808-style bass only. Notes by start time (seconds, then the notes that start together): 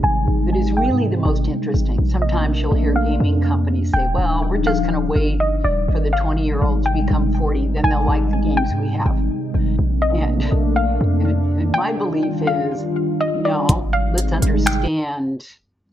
0.03 G#1
0.28 G#1
0.89 G#2
1.25 G#1
1.74 G#1
1.98 A#1
2.71 A#1
3.20 F2
3.93 D#1
4.18 D#1
5.15 G1
5.64 D#1
5.88 G#1
6.62 G#1
7.10 G#1
7.84 G#1
8.08 G#1
8.69 G#2
9.05 G#1
9.54 G#1
9.79 A#1
10.52 A#1
11.01 F2
13.69 G#1
14.42 G#1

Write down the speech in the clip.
that is really the most interesting. Sometimes you'll hear gaming companies say, well, we're just going to wait for the 20 year olds to become 40, then they'll like the games we have. And, and, and my belief is no, let's understand